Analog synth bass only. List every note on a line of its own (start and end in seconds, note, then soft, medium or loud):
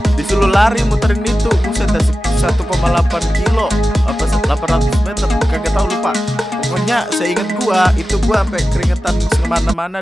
0.29 0.48 G#1 loud
0.78 0.97 G#1 medium
1.27 1.46 G#1 medium
1.76 1.94 G#1 medium
2.24 2.43 G#1 loud
2.73 2.92 G#1 medium
3.22 3.41 G#1 medium
3.71 3.89 G#1 medium
4.19 4.38 G#1 loud
4.68 4.87 G#1 medium
5.17 5.36 G#1 medium
5.66 5.84 G#1 medium
8.10 8.28 G#1 loud
8.59 8.77 G#1 medium
9.07 9.26 G#1 medium
9.56 9.74 G#1 medium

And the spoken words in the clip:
disuruh lari muterin itu buset dah se- 1,8 kilo apa se- 800 meter kagak tahu lupa. Pokoknya seingat gua itu gua sampai keringetan semana-mana